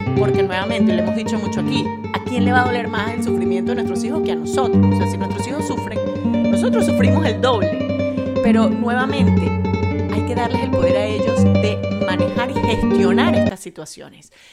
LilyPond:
\new Staff \with { instrumentName = "Nylon-string guitar" } { \time 3/4 \key g \minor \tempo 4 = 81 << { r32 g'32 g'32 g'32 r32 d''32 d''32 d''32 r32 ees''32 ees''32 ees''32 r32 bes'32 bes'32 bes'32 r32 bes'32 bes'32 bes'32 r32 a'32 a'32 a'32 | r32 a'32 a'32 a'32 r32 a'32 a'32 a'32 r32 g'32 g'32 g'32 r32 g'32 g'32 g'32 r32 g'32 g'32 g'32 r32 g'32 g'32 g'32 | r32 bes'32 bes'32 bes'32 r32 bes'32 bes'32 bes'32 r32 bes'32 bes'32 bes'32 r32 c''32 c''32 c''32 r32 d''32 d''32 d''32 r32 d''32 d''32 d''32 | r32 ees''32 ees''32 ees''32 r32 ees''32 ees''32 ees''32 r32 d''32 d''32 d''32 r32 c''32 c''32 c''32 r32 a'32 a'32 a'32 r32 a'32 a'32 a'32 |
r32 a'32 a'32 a'32 r32 a'32 a'32 a'32 r32 a'32 a'32 a'32 r32 bes'32 bes'32 bes'32 r32 c''32 c''32 c''32 r32 c''32 c''32 c''32 | r32 d''32 d''32 d''32 r32 d''32 d''32 d''32 r32 c''32 c''32 c''32 r32 bes'32 bes'32 bes'32 r32 g'32 g'32 g'32 r32 ees''32 ees''32 r32 | } \\ { c8 r8 a4 d8 r8 | g,8 r8 bes4 bes4 | g,4 d'4 bes4 | g,4 c'4 a4 |
fis,4 d'4 c'4 | g,4 d'4 bes4 | } >> }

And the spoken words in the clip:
porque nuevamente, y lo hemos dicho mucho aquí, ¿a quién le va a doler más el sufrimiento de nuestros hijos que a nosotros? O sea, si nuestros hijos sufren, nosotros sufrimos el doble. Pero nuevamente, hay que darles el poder a ellos de manejar y gestionar estas situaciones.